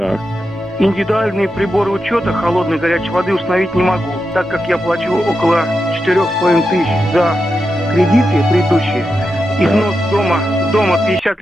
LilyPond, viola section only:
\new Staff \with { instrumentName = "Viola section" } { \time 3/4 \key a \major \tempo 4 = 81 << { cis'8 e'8 cis'8 e'8 cis'8 e'8 | cis'8 e'8 cis'8 e'8 cis'8 e'8 | e2.~ | e2. |
a2. | } \\ { r2. | r2. | cis'2. | d'2. |
cis'2. | } >> }